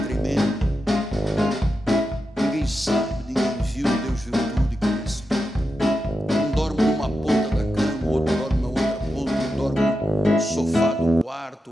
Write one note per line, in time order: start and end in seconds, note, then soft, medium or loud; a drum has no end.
0.12 0.44 G#1 medium
0.12 kick soft
0.36 0.48 G#3 medium
0.36 0.48 C4 medium
0.36 0.48 D#4 medium
0.36 snare medium
0.61 0.78 C#2 medium
0.61 kick medium
0.87 0.98 G#3 medium
0.87 0.98 C#4 medium
0.87 0.98 F4 medium
0.87 snare medium
0.99 snare soft
1.11 1.44 G#1 loud
1.11 kick soft
1.11 snare soft
1.25 snare soft
1.37 1.48 G#3 medium
1.37 1.48 C#4 medium
1.37 1.48 F4 medium
1.37 snare soft
1.50 snare medium
1.62 kick medium
1.86 1.98 G#3 medium
1.86 1.98 C#4 medium
1.86 1.98 E4 medium
1.86 snare medium
2.12 kick soft
2.36 2.47 G#3 medium
2.36 2.47 C#4 medium
2.36 2.48 E4 medium
2.36 snare medium
2.62 kick medium
2.87 2.97 G#3 medium
2.87 2.97 B3 medium
2.87 2.98 E4 medium
2.87 snare medium
3.11 kick soft
3.36 3.46 G#3 medium
3.36 3.46 B3 medium
3.36 3.47 E4 medium
3.36 snare medium
3.60 kick medium
3.84 3.95 G3 medium
3.84 3.95 A#3 medium
3.84 3.96 D#4 medium
3.84 snare medium
4.09 kick medium
4.33 4.44 G3 medium
4.33 4.44 A#3 medium
4.33 4.44 D#4 medium
4.33 snare medium
4.57 kick medium
4.82 4.93 G#3 medium
4.82 4.93 C4 medium
4.82 4.93 D#4 medium
4.82 snare medium
5.06 kick soft
5.06 snare soft
5.30 5.42 G#3 medium
5.30 5.42 C4 medium
5.30 5.42 D#4 medium
5.30 snare medium
5.43 snare soft
5.55 5.87 C#2 medium
5.55 kick medium
5.80 5.91 G#3 medium
5.80 5.91 C#4 medium
5.80 5.91 E4 medium
5.80 snare medium
6.04 6.36 G#1 medium
6.04 kick soft
6.29 6.40 G#3 medium
6.29 6.40 C#4 medium
6.29 6.40 E4 medium
6.29 snare medium
6.53 6.85 F#2 medium
6.53 kick medium
6.78 6.89 A3 medium
6.78 6.89 C#4 medium
6.78 6.90 F#4 medium
6.78 snare medium
7.02 7.34 D#2 medium
7.02 kick soft
7.28 7.39 A3 medium
7.28 7.39 C#4 medium
7.28 7.39 F#4 medium
7.28 snare medium
7.40 snare soft
7.52 7.84 G#2 medium
7.52 kick medium
7.76 7.88 G#3 medium
7.76 7.88 C4 medium
7.76 7.88 D#4 medium
7.76 snare medium
8.01 8.33 D#2 loud
8.01 kick soft
8.26 8.37 G#3 medium
8.26 8.38 C4 medium
8.26 8.38 D#4 medium
8.26 snare medium
8.39 snare soft
8.51 8.83 C#2 medium
8.51 kick medium
8.76 8.87 G#3 medium
8.76 8.87 C#4 medium
8.76 8.87 E4 medium
8.76 snare medium
9.00 9.23 D#2 medium
9.00 kick soft
9.00 snare soft
9.26 9.48 C#2 medium
9.26 9.37 G#3 medium
9.26 9.38 C#4 medium
9.26 9.38 E4 medium
9.26 snare soft
9.38 snare soft
9.51 9.83 C#2 medium
9.76 9.87 G#3 medium
9.76 9.87 C#4 medium
9.76 9.87 E4 medium
10.00 10.32 G#1 loud
10.25 10.36 G#3 medium
10.25 10.36 C#4 medium
10.25 10.36 E4 medium
10.50 10.81 E2 medium
10.74 10.84 G#3 medium
10.74 10.85 B3 medium
10.74 10.85 E4 loud
10.98 11.21 E2 loud